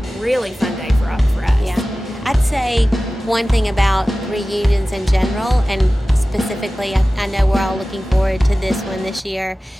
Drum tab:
HH |x-x-x-x-x-x-x-x-|xxxx--xxxxxx-xxx|x-xx--xxx-xx--xx|xxxx--xxxxxx--xx|
SD |----o-------o---|----o-------oo--|----o-------o---|----o-------oo--|
BD |------o-o-o-----|o--o----o-o-----|o--o--o-o-o-----|o--o----o-o-----|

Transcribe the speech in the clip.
really fun day for, for us. Yeah. Mm-hmm. I'd say one thing about reunions in general, and specifically, I, I, know we're all looking forward to this one this year,